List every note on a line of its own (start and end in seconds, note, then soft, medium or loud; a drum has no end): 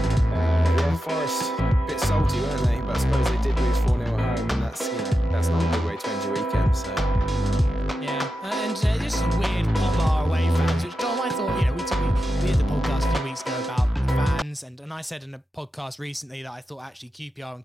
0.00 0.15 A1 loud
0.00 0.61 C4 medium
0.00 0.61 E4 medium
0.00 0.61 G4 medium
0.00 0.61 B4 medium
0.00 cross-stick soft
0.00 closed hi-hat medium
0.10 closed hi-hat medium
0.17 0.32 A1 loud
0.17 kick loud
0.17 closed hi-hat medium
0.35 0.94 E2 loud
0.65 0.80 C4 medium
0.65 0.80 E4 loud
0.65 0.80 G4 medium
0.65 0.80 B4 loud
0.65 closed hi-hat medium
0.79 clap loud
0.79 closed hi-hat medium
1.09 1.54 C4 medium
1.09 1.54 E4 medium
1.09 1.54 G4 medium
1.09 1.54 B4 loud
1.09 open hi-hat medium
1.27 closed hi-hat medium
1.40 cross-stick soft
1.40 closed hi-hat medium
1.58 1.69 A1 medium
1.58 1.85 C4 medium
1.58 1.85 E4 medium
1.58 1.85 G4 medium
1.58 1.85 B4 medium
1.71 kick loud
1.89 3.09 C4 medium
1.89 3.09 E4 loud
1.89 3.09 G4 medium
1.89 3.09 B4 loud
1.89 closed hi-hat medium
2.02 2.93 G1 loud
2.02 clap loud
2.02 closed hi-hat medium
2.20 kick medium
2.33 open hi-hat medium
2.51 closed hi-hat medium
2.58 closed hi-hat medium
2.64 kick loud
2.64 closed hi-hat medium
2.95 3.24 C2 loud
2.95 clap medium
3.12 3.28 C4 medium
3.12 3.28 E4 medium
3.12 3.28 G4 medium
3.12 3.28 B4 medium
3.12 closed hi-hat medium
3.26 3.55 A1 loud
3.26 clap loud
3.26 closed hi-hat medium
3.56 4.48 A1 loud
3.56 3.76 C4 medium
3.56 3.76 E4 medium
3.56 3.76 G4 medium
3.56 3.76 B4 medium
3.56 open hi-hat medium
3.75 closed hi-hat medium
3.88 kick loud
3.88 closed hi-hat medium
4.06 cross-stick soft
4.18 4.38 C4 medium
4.18 4.38 E4 medium
4.18 4.38 G4 medium
4.18 4.38 B4 loud
4.37 closed hi-hat medium
4.49 4.65 C2 loud
4.49 clap loud
4.49 closed hi-hat medium
4.80 5.56 C4 medium
4.80 5.56 E4 medium
4.80 5.56 G4 medium
4.80 5.56 B4 medium
4.80 open hi-hat medium
4.99 cross-stick soft
4.99 closed hi-hat soft
5.05 closed hi-hat medium
5.11 5.27 A1 loud
5.11 kick loud
5.11 closed hi-hat medium
5.29 5.88 E2 loud
5.60 5.75 C4 medium
5.60 5.75 E4 medium
5.60 5.75 G4 medium
5.60 5.75 B4 loud
5.60 closed hi-hat medium
5.73 clap loud
5.73 closed hi-hat medium
6.04 6.49 C4 medium
6.04 6.49 E4 medium
6.04 6.49 G4 medium
6.04 6.49 B4 loud
6.04 open hi-hat medium
6.22 closed hi-hat medium
6.36 cross-stick soft
6.36 closed hi-hat medium
6.53 6.64 A1 medium
6.53 6.80 C4 medium
6.53 6.80 E4 medium
6.53 6.80 G4 medium
6.53 6.80 B4 medium
6.66 kick loud
6.84 8.04 C4 medium
6.84 8.04 E4 medium
6.84 8.04 G4 medium
6.84 8.04 B4 loud
6.84 closed hi-hat soft
6.97 7.88 G1 loud
6.97 clap loud
6.97 closed hi-hat medium
7.15 kick medium
7.28 open hi-hat medium
7.46 closed hi-hat soft
7.53 closed hi-hat medium
7.59 kick loud
7.59 closed hi-hat medium
7.90 clap medium
8.07 8.23 C4 medium
8.07 8.23 E4 medium
8.07 8.23 G4 medium
8.07 8.23 B4 medium
8.07 closed hi-hat medium
8.21 clap loud
8.21 closed hi-hat medium
8.51 8.71 C4 medium
8.51 8.71 E4 medium
8.51 8.71 G4 medium
8.51 8.71 B4 medium
8.51 open hi-hat medium
8.70 closed hi-hat medium
8.82 9.73 A1 loud
8.82 kick loud
8.82 closed hi-hat medium
9.00 cross-stick soft
9.13 9.33 C4 loud
9.13 9.33 E4 medium
9.13 9.33 G4 medium
9.13 9.33 B4 loud
9.31 closed hi-hat medium
9.44 clap loud
9.44 closed hi-hat medium
9.75 9.91 G1 loud
9.75 10.51 C4 medium
9.75 10.51 E4 medium
9.75 10.51 G4 medium
9.75 10.51 B4 medium
9.75 open hi-hat medium
9.93 10.04 A1 loud
9.93 cross-stick soft
9.93 closed hi-hat soft
10.00 closed hi-hat medium
10.06 10.21 A1 loud
10.06 kick loud
10.06 closed hi-hat medium
10.24 10.83 E2 loud
10.55 10.70 C4 medium
10.55 10.70 E4 medium
10.55 10.70 G4 medium
10.55 10.70 B4 loud
10.55 closed hi-hat medium
10.68 clap loud
10.68 closed hi-hat medium
10.99 11.44 C4 medium
10.99 11.44 E4 medium
10.99 11.44 G4 medium
10.99 11.44 B4 loud
10.99 open hi-hat medium
11.17 closed hi-hat medium
11.30 cross-stick soft
11.30 closed hi-hat medium
11.48 11.59 A1 loud
11.48 11.75 C4 medium
11.48 11.75 E4 medium
11.48 11.75 G4 medium
11.48 11.75 B4 medium
11.61 kick loud
11.79 12.98 C4 medium
11.79 12.98 E4 medium
11.79 12.98 G4 medium
11.79 12.98 B4 loud
11.79 closed hi-hat medium
11.92 12.83 G1 loud
11.92 clap loud
11.92 closed hi-hat medium
12.10 kick medium
12.23 open hi-hat medium
12.41 closed hi-hat medium
12.47 closed hi-hat medium
12.53 kick loud
12.53 closed hi-hat medium
12.84 13.14 A1 loud
12.84 clap medium
13.02 13.17 C4 medium
13.02 13.17 E4 medium
13.02 13.17 G4 medium
13.02 13.17 B4 medium
13.02 closed hi-hat medium
13.15 clap loud
13.15 closed hi-hat medium
13.46 13.66 C4 medium
13.46 13.66 E4 medium
13.46 13.66 G4 medium
13.46 13.66 B4 medium
13.46 open hi-hat medium
13.64 closed hi-hat medium
13.78 13.93 A1 loud
13.78 kick loud
13.78 closed hi-hat medium
13.95 14.24 C2 loud
13.95 cross-stick soft
14.08 14.36 C4 medium
14.08 14.36 E4 medium
14.08 14.36 G4 medium
14.08 14.36 B4 medium
14.08 closed hi-hat soft
14.26 14.42 A1 loud
14.26 kick medium
14.26 closed hi-hat medium